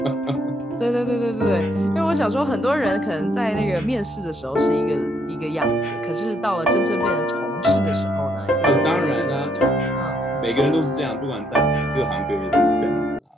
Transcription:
Already playing: C3 C4 C5
0.00 E4
0.35 D4
0.71 E4
1.06 C4
1.40 G2 A#4
1.76 G3
2.11 D4
2.47 C4
2.82 D4 G5 D6
2.89 G6
3.19 G3
3.54 D2
4.55 A3 D4 F4 A4
5.62 A#2 D5
6.66 A#3 C4 F4 D5
7.00 A#5 C6
7.06 F6
7.65 G2 E5
8.49 C5
8.64 A#3 D4 G4 D5
9.61 C2 C5
10.57 C4 E4 G4
11.55 D2 D5
12.53 A3 D4 F4 F5

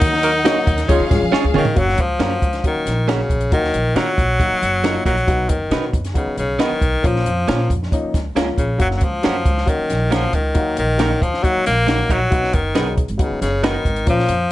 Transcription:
Already playing: D#2 F#3 A#3 D#4 F#4 A#4 F#5
0.02 kick, closed hi-hat
0.13 snare
0.23 D#4 F#4 A#4, closed hi-hat
0.44 F#3 A#3 D#4 F#4 A#4 C#5 D#5, snare, closed hi-hat
0.67 D#2, kick, closed hi-hat
0.78 snare, closed hi-hat
0.87 C#2 F3 G#3 C#4 F4 G#4 C#5 F5, kick, closed hi-hat
1.00 C#3
1.09 G#2 F3 G#3 C#4 F4 G#4, kick, snare, closed hi-hat
1.21 F2
1.30 F3 G#3 C#4 F4 G#4, muted upright bass stroke, snare
1.34 C#5
1.44 C#2
1.54 C#3 D#3 C#4 F4 G#4 C#5, mid tom
1.65 floor tom
1.75 F#1 F#3 A#3 C#4 F#4, kick, closed hi-hat
1.79 F#3
1.89 snare
1.98 C#2 F3, kick, closed hi-hat
2.19 F#2 F#3 A#3 C#4 F#4 A#4, snare, closed hi-hat
2.42 C#2, kick, closed hi-hat
2.53 snare, closed hi-hat
2.64 D#3 F#3 A#3 C#4 F#4, kick, closed hi-hat
2.75 muted upright bass stroke
2.86 A#1, snare, closed hi-hat
3.07 C#3 F#3 A#3 C#4 F#4 A#4, snare, closed hi-hat
3.30 A#1, kick, closed hi-hat
3.41 closed hi-hat
3.52 D#2 D#3 F#3 A#3 D#4 F#4, kick, closed hi-hat
3.64 snare
3.74 A#1, closed hi-hat
3.95 D#3 F#3 A#3 D#4 F4 F#4 A#4, snare, closed hi-hat
4.18 A#1, kick, closed hi-hat
4.39 F#3 A#3 D#4 F#4, kick, closed hi-hat
4.51 muted upright bass stroke
4.62 F#1, closed hi-hat
4.83 F#3 A#3 D#4 F4 F#4 A#4, snare, closed hi-hat
5.05 A#1 F#3 A#3 D#4 F#4 A#4, kick, closed hi-hat
5.17 closed hi-hat
5.27 B1 F#3 B3 D#4 F#4, kick, closed hi-hat
5.49 F#1 D#3, kick, closed hi-hat
5.70 B2 F#3 B3 D#4 F#4 B4, snare, closed hi-hat
5.93 F#1, kick, closed hi-hat
6.05 snare, closed hi-hat
6.14 C#3 F#3 B3 D#4 F#4, kick, closed hi-hat
6.26 muted upright bass stroke
6.37 B1 C#3, closed hi-hat
6.59 D#3 F#3 B3 D#4 F#4 B4, snare, closed hi-hat
6.71 muted upright bass stroke
6.81 B1, kick, closed hi-hat
7.02 A#1 F3 A#3 C#4 F4, kick, closed hi-hat
7.06 F3
7.16 snare
7.26 F2, closed hi-hat
7.47 A#2 F3 A#3 C#4 F4 A#4, snare, closed hi-hat
7.70 F2, kick, closed hi-hat
7.83 snare
7.91 F3 A#3 C#4 D#4, kick, closed hi-hat
8.03 muted upright bass stroke
8.14 C#2, kick, snare, closed hi-hat
8.35 C#2 F3 A#3 C#4 F4 A#4, snare, closed hi-hat
8.58 A#1 C#3, kick, closed hi-hat
8.78 F#1 F#3 A#3 C#4 F#4, kick, closed hi-hat
8.91 snare
8.97 F#3
9.01 C#2 F3, kick, closed hi-hat
9.22 F#2 F#3 A#3 C#4 F#4 A#4, snare, closed hi-hat
9.45 C#2, kick, closed hi-hat
9.57 snare
9.65 D#3 F#3 A#3 C#4 F#4, kick, closed hi-hat
9.79 muted upright bass stroke
9.90 A#1, snare, closed hi-hat
10.10 F3 F#3 A#3 C#4 F#4 A#4, snare, closed hi-hat
10.33 C#2 D#3, kick, closed hi-hat
10.54 D#2 F#3 A#3 D#4 F#4, kick, closed hi-hat
10.77 A#1 D#3, closed hi-hat
10.97 F#3 A#3 D#4 F#4, snare, closed hi-hat
11.01 A#4
11.22 D#2 F3, kick, closed hi-hat
11.34 snare
11.43 F#3 A#3 D#4 F#4, kick, closed hi-hat
11.56 muted upright bass stroke
11.66 A#1 A#3, snare, closed hi-hat
11.87 F#3 A#3 D#4 F#4 A#4, snare, closed hi-hat
12.09 A#1 F#3 A#3 D#4 F#4 A#4, kick, closed hi-hat
12.30 B1 F#3 B3 D#4 F#4, kick, closed hi-hat
12.44 snare
12.53 F#1 D#3, kick, closed hi-hat
12.75 B1 F#3 B3 D#4 F#4 G#4 B4, snare, closed hi-hat
12.98 kick, closed hi-hat
13.08 G#1, closed hi-hat
13.17 C#3 F#3 B3 D#4 F#4, kick, closed hi-hat
13.31 muted upright bass stroke
13.41 F#1 C#3, snare, closed hi-hat
13.62 D#3 F#3 B3 D#4 F#4 B4, snare, closed hi-hat
13.85 G#1, kick, closed hi-hat
13.96 closed hi-hat
14.06 A#1 F3 A#3 C#4 F4, kick, closed hi-hat
14.19 snare
14.29 F2, closed hi-hat

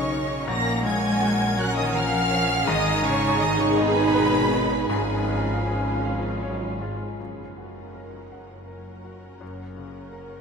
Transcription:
Already playing: B1 F#2 C#3 D#3 C#4 D#4 C#5 D#5 C#6
0.12 C#4
0.47 A#1 A#3 C#4 A#4 F#5 A#5 A#6
0.85 A#2 G#3 G#5 G#6
1.21 F#4
1.57 F#3 C#4 C#5 F#5 F#6
1.76 D#3 D#5 D#6
1.93 F3 A#4 F5
1.97 F6
2.31 C#4
2.66 G#1 G#2 D#3 D#4 G#4 D#5 G#5 D#6
3.03 C#3 D#3 C#5 C#6
3.40 D#3 G#4 D#5 D#6
3.59 C#3 C#5 C#6
3.77 B2 D#4 B4 D#5 G#5 B5
4.14 B4
4.53 D#4
4.88 G#2 F3 C#4 F4 G#4 F5 G#5
5.29 G#3
5.67 G#4
6.05 F3 F5
6.43 F#3 C#5
6.81 G#3 F4
7.19 F#1 F#2
7.55 C#4 F#4 A#4 F#5
7.95 A#4
8.31 F#1 F#2 F#5
8.67 C#4 A#4 F#5
9.04 F#4
9.41 F#1 F#2
9.76 C#3 C#4 A#4 F#5
10.13 A#4

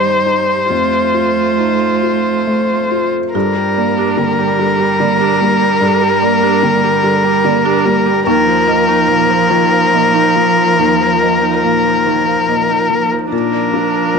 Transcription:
Already playing: G2 D#3 G3 D4 D#4 G4 C5
0.26 D#4
0.70 F2 A3 F4 A4
1.14 F4
1.59 D#4
2.03 F4
2.47 A3
2.91 F4
3.34 G2 D3 G3 D4 G4 A#4
3.56 G3 A#4
3.77 A#3 D5
3.98 D4 G4
4.17 D3 A#3 G5
4.38 G3
4.59 D3 G3 G4
4.80 G3 G5
5.00 D3 A#3 D5
5.20 D4 G4
5.40 G3 A#3
5.61 G3 A#4
5.81 G2 D3 G4
6.02 G3 A#4
6.22 A#3 D5
6.43 D4 G4
6.63 D3 A#3 G5
6.84 G3
7.03 D3 G3 G4
7.24 G3 G5
7.45 D3 A#3 D5
7.65 D4 G4
7.85 G3 A#3
8.06 G3 A#4
8.27 D#2 D#3 F3 D#4 F4 A#4
8.47 F3 A#4
8.67 A#3 D#5
8.88 D#4
9.08 A#2 A#3 F5
9.30 F3
9.50 D#3 F3 D#4
9.71 F3 F5
9.93 A#2 A#3 D#5
10.14 D#4
10.36 F3 A#3
10.57 F3 A#4
10.79 D#2 D#3 D#4
11.00 F3 A#4
11.21 A#3 D#5
11.42 D#4
11.64 A#2 A#3 F5
11.86 F3
12.06 D#3 F3 D#4
12.27 F3 F5
12.48 A#2 A#3 D#5
12.69 D#4
12.90 F3 A#3
13.12 F3 A#4
13.32 A#2 F3 D4 F4 A#4
13.53 D5
13.74 D4 F5
13.95 A#4
14.15 F3

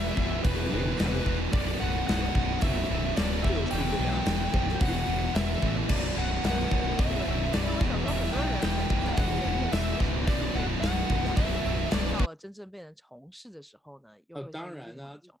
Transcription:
Already playing: E2 B2 E3 E5
0.17 B0 E2 B2 E3, kick
0.44 E1 E2 B2 E3 B4, kick, open hi-hat
0.72 E1 E2 B2 E3
0.98 E1 E2 B2 E3 B4, snare, open hi-hat
1.25 E1 E2 B2 E3, kick
1.30 E3
1.53 B0 B1 F#2 B2 D5, kick, open hi-hat
1.80 B0 B1 F#2 B2 F#5
2.07 B0 B1 F#2 B2 F#5, snare, open hi-hat
2.35 B0 B1 F#2 B2, kick
2.61 B0 B1 F#2 B2 E5, kick, open hi-hat
2.89 B0 B1 F#2 B2
3.16 D1 B1 F#2 B2 D5, snare, open hi-hat
3.43 E1 E2 B2 E3 E5, kick
3.71 E1 E2 B2 E3 G5, open hi-hat
3.98 B1 E2 B2 E3
4.25 E1 E2 B2 E3, snare, open hi-hat
4.52 B0 E2 B2 E3, kick
4.69 snare
4.80 E1 E2 B2 E3 F#5, kick, open hi-hat
5.07 E1 E2 B2 E3
5.34 E1 E2 B2 E3 E5, snare, open hi-hat
5.62 A1 E2 B2 E3, kick
5.87 B0 B1 F#2 B2 D5, kick, crash
6.15 B0 B1 F#2 B2 F#5
6.43 B0 B1 F#2 B2 F#5, snare, open hi-hat
6.59 snare
6.70 B0 B1 F#2 B2, kick
6.98 B0 B1 F#2 B2 E5, kick, open hi-hat
7.25 B0 B1 F#2 B2
7.53 B0 B1 F#2 B2 D5, snare, open hi-hat
7.80 E1 E2 B2 E3, kick
8.05 E1 E2 B2 E3 E5, open hi-hat
8.32 B1 E2 B2 E3 G5
8.60 E1 E2 B2 E3 G5, snare, open hi-hat
8.77 snare
8.89 B0 E2 B2 E3, kick
9.04 snare
9.14 E1 E2 B2 F#5, open hi-hat
9.18 E3, kick
9.42 E1 E2 B2 E3
9.71 E1 E2 B2 E3 E5, snare, open hi-hat
9.98 C#1 E2 B2 E3, kick
10.25 B0 B1 F#2 B2 D5, kick, open hi-hat
10.52 B0 B1 F#2 B2 F#5
10.80 B0 B1 F#2 B2 F#5, snare, open hi-hat
11.08 B0 B1 F#2 B2, kick
11.25 snare
11.36 B0 B1 F#2 B2 E5, kick, open hi-hat
11.63 B0 B1 F#2 B2
11.90 B0 B1 F#2 B2 D5, snare, open hi-hat
12.17 B0 B1 F#2 B2 B4, kick

